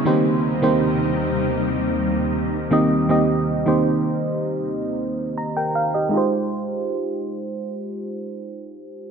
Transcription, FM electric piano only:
\new Staff \with { instrumentName = "FM electric piano" } { \time 4/4 \key f \minor \tempo 4 = 79 << { r1 | r2. bes''16 <bes' g''>16 f''16 <g' ees''>16~ | <g' ees''>16 r2. r8. | } \\ { <ees bes c' ees' g' c''>8 r16 <ees bes c' ees' g' c''>4~ <ees bes c' ees' g' c''>16 r4. <ees bes c' ees' g' ees''>16 r16 | <ees bes c' ees' g' ees''>8 r16 <ees bes c' ees' g' c''>4~ <ees bes c' ees' g' c''>16 r2 | <aes ees' f' g' c''>1 | } >> }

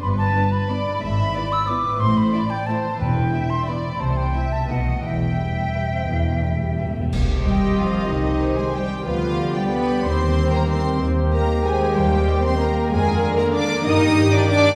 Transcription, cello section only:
\new Staff \with { instrumentName = "Cello section" } { \clef bass \time 3/4 \key e \minor \tempo 4 = 183 g,4 r2 | gis,4 r2 | a,4 r2 | e,4 r2 |
c4 r4 b,4 | e,4 r2 | e,4 r2 | \key c \minor r4 g4 f4 |
ees4. aes8 g4 | f4. g8 b4 | c'4. bes8 c'4 | r4 bes4 aes4 |
g4. c'8 bes4 | aes4. bes8 d'4 | ees'4. d'8 d'4 | }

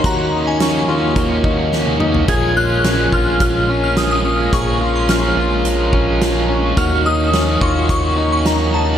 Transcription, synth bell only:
\new Staff \with { instrumentName = "Synth bell" } { \time 4/4 \key bes \minor \tempo 4 = 107 bes''8. aes''16 des'''4 r2 | aes'''8 ges'''4 f'''8 f'''8. f'''16 ees'''16 ees'''8. | des'''8. c'''16 f'''4 r2 | f'''8 ees'''4 des'''8 des'''8. des'''16 bes''8 a''8 | }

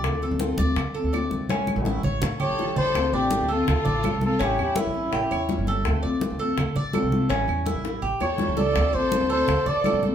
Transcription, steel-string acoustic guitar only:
\new Staff \with { instrumentName = "Steel-string acoustic guitar" } { \time 4/4 \key d \minor \tempo 4 = 165 <d a c' f'>8 <a c' f'>8 <d a c' f'>8 <a c' f'>8 r8 <a c' f'>8 <d a c' f'>4 | <e g cis' e'>8 <g cis' e'>8 <e g cis' e'>8 <g cis' e'>8 r8 <g cis' e'>8 <e g cis' e'>4 | <d a c' f'>8 <a c' f'>8 <d a c' f'>8 <a c' f'>8 r4 <d a c' f'>8 <a c' f'>8 | <e g cis' e'>8 <g cis' e'>8 <e g cis' e'>8 <g cis' e'>8 r4 <e g cis' e'>8 <g cis' e'>8 |
<d a c' f'>8 <a c' f'>8 <d a c' f'>8 <a c' f'>8 r4 <d a c' f'>8 <a c' f'>8 | <e g cis' e'>8 <g cis' e'>8 <e g cis' e'>8 <g cis' e'>8 r4 <e g cis' e'>8 <g cis' e'>8 | <d a c' f'>8 <a c' f'>8 <d a c' f'>8 <a c' f'>8 r4 <d a c' f'>8 <a c' f'>8 | }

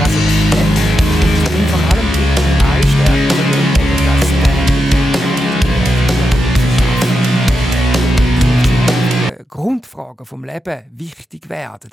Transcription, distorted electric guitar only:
\new Staff \with { instrumentName = "Distorted electric guitar" } { \clef bass \time 4/4 \key gis \phrygian \tempo 4 = 129 <gis, dis gis>4. <dis gis>8 <gis, dis gis>8 <dis gis>8 <gis, dis gis>8 <dis gis>8 | <cis gis cis'>2~ <cis gis cis'>8 <cis gis cis'>8 <cis gis cis'>4 | <cis gis cis'>2~ <cis gis cis'>8 <cis gis cis'>8 <cis gis cis'>4 | <b, fis b>2~ <b, fis b>8 <b, fis b>8 <b, fis b>4 |
<b, fis b>2~ <b, fis b>8 <b, fis b>8 <b, fis b>4 | }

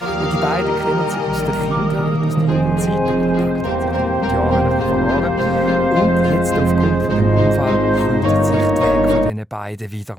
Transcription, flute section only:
\new Staff \with { instrumentName = "Flute section" } { \time 4/4 \key ees \major \tempo 4 = 104 ees'''4 bes''8. aes''16 bes''8. d'''16 ees'''4 | \key f \minor aes''2 g''2 | f''1 | ees''1 | }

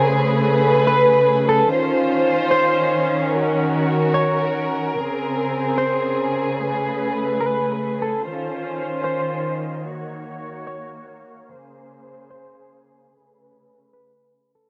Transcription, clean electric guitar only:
\new Staff \with { instrumentName = "Clean electric guitar" } { \time 4/4 \key des \major \tempo 4 = 147 r2 b'4. a'8 | r2 c''2 | r2 des''4 r4 | r2 c''2 |
r2 b'4. a'8 | r2 c''2 | r2 des''4 r4 | r2 c''2 |
r2 b'4. a'8 | }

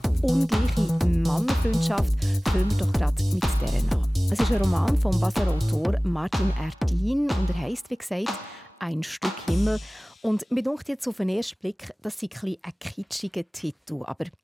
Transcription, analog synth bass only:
\new Staff \with { instrumentName = "Analog synth bass" } { \clef bass \time 4/4 \key e \dorian \tempo 4 = 124 e,8 e8 e,8 e16 e16 e,8 e8 e,8 e8 | g,,8 g,8 g,,8 g,16 g,16 g,,8 g,8 g,,8 fis,,8~ | fis,,8 fis,8 fis,,8 fis,16 fis,16 a,,8 a,8 a,,8 a,8 | r1 |
r1 | r1 | r1 | }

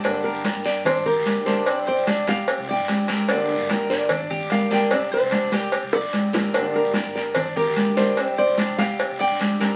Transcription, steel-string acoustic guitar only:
\new Staff \with { instrumentName = "Steel-string acoustic guitar" } { \time 4/4 \key g \minor \tempo 4 = 147 <d g bes d' g'>4 <g bes d' g'>4 r4 <g bes d' g'>8 <g bes d' g'>8 | <c g c' d' g'>4 <g c' d' g'>4 r4 <g c' d' g'>8 <g c' d' g'>8 | <d g bes d' g'>4 <g bes d' g'>4 r4 <g bes d' g'>8 <g bes d' g'>8 | <c g c' d' g'>4 <g c' d' g'>4 r4 <g c' d' g'>8 <g c' d' g'>8 |
<d g bes d' g'>4 <g bes d' g'>4 r4 <g bes d' g'>8 <g bes d' g'>8 | <c g c' d' g'>4 <g c' d' g'>4 r4 <g c' d' g'>8 <g c' d' g'>8 | }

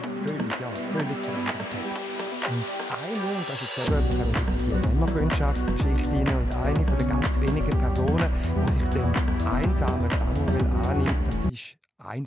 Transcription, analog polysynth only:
\new Staff \with { instrumentName = "Analog polysynth" } { \time 4/4 \key b \minor \tempo 4 = 125 <g g'>8. r4 <g g'>16 <g g'>8. r4 <g g'>16 | <g g'>8. r16 <g g'>8. r16 <g g'>8 <g g'>8 r4 | <fis fis'>8. r4 <fis fis'>16 r16 <e e'>8. r4 | <d d'>8. r4 <d d'>16 r16 <cis cis'>8. r4 |
<g g'>8. r4 <g g'>16 r16 <fis fis'>8. r4 | <g g'>8. r4 <g g'>16 r16 <fis fis'>8. r4 | }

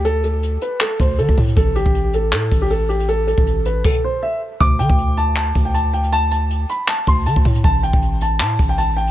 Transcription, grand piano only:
\new Staff \with { instrumentName = "Grand piano" } { \time 4/4 \key d \dorian \tempo 4 = 158 a'8 a'4 b'8 a'8 c''8 a'8 r8 | a'8 g'4 a'8 a'8. g'16 a'8 g'8 | a'8 a'4 b'8 a'8 c''8 e''8 r8 | d'''8 g''4 a''8 a''8. g''16 a''8 g''8 |
a''8 a''4 b''8 a''8 c'''8 a''8 r8 | a''8 g''4 a''8 a''8. g''16 a''8 g''8 | }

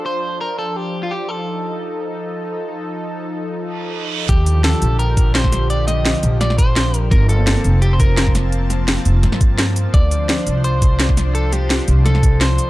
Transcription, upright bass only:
\new Staff \with { instrumentName = "Upright bass" } { \clef bass \time 4/4 \key d \phrygian \tempo 4 = 170 r1 | r1 | r1 | ees,4 r8 bes,,2~ bes,,8~ |
bes,,4 r8 bes,,2~ bes,,8 | g,,4 r8 f,,2~ f,,8~ | f,,4 r8 f,,8 g,4. r8 | d,4 r8 c,2~ c,8~ |
c,4 r8 c,2 r8 | }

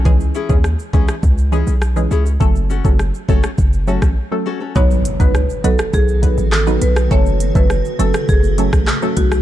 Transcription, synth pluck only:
\new Staff \with { instrumentName = "Synth pluck" } { \time 4/4 \key fis \dorian \tempo 4 = 102 <e gis cis' gis'>8. <e gis cis' gis'>16 r8 <e gis cis' gis'>16 r8. <e gis cis' gis'>16 r8 <e gis cis' gis'>16 r8 | <fis a cis' a'>8. <fis a cis' a'>16 r8 <fis a cis' a'>16 r8. <fis a cis' a'>16 r8 <fis a cis' a'>16 r8 | <fis b dis' b'>8. <fis b dis' b'>16 r8 <fis b dis' b'>16 r8. <fis b dis' b'>16 r8 <fis b dis' b'>16 r8 | <fis a cis' a'>8. <fis a cis' a'>16 r8 <fis a cis' a'>16 r8. <fis a cis' a'>16 r8 <fis a cis' a'>16 r8 | }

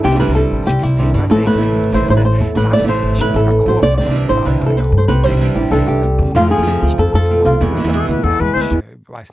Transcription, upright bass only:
\new Staff \with { instrumentName = "Upright bass" } { \clef bass \time 4/4 \tempo 4 = 190 c,8. c,8. a,,8 c,8 c,4 g,8 | a,,8. a,,8. gis,,8 a,,8 a,,4 e,8 | a,,8. a,,8. gis,,8 a,,8 a,,4 a,,8 | c,8. c,8. a,,8 c,8 c,4 g,8 |
c,8. c,8. a,,8 c,8 c,4 e,8 | f,8. f,8. d,8 f,8 f,4 c,8 | e,8. e,8. d,8 e,8 e,8 d,8 e,8 | }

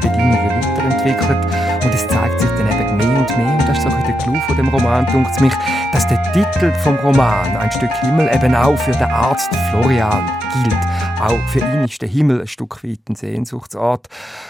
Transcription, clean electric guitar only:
\new Staff \with { instrumentName = "Clean electric guitar" } { \time 4/4 \key f \minor \tempo 4 = 101 r16 bes'8 c''8 bes'8 c''16 aes'8 c''8 aes'8 c''8 | bes'8 aes'8 bes'8 c''8 bes'16 c''8 r8 bes'8 c''16 | aes'8 f'8 aes'8 bes'8 aes'8 aes'8 c''8 aes'8 | bes'16 c''8 bes'8 aes'8 g'8 bes'8 g'8 aes'8 g'16 |
aes'8 f'8 aes'8 bes'8 aes'8 aes'8 c''8 aes'8 | }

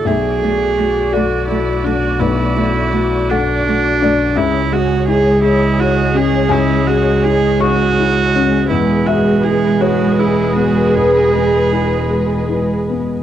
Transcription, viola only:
\new Staff \with { instrumentName = "Viola" } { \time 6/8 \key e \mixolydian \tempo 4. = 55 gis'4. fis'8 e'8 fis'8 | e'4. d'4. | e'8 fis'8 gis'8 e'8 fis'8 gis'8 | e'8 fis'8 gis'8 fis'4. |
e'8 fis'8 gis'8 fis'8 e'8 fis'8 | gis'2~ gis'16 r8. | }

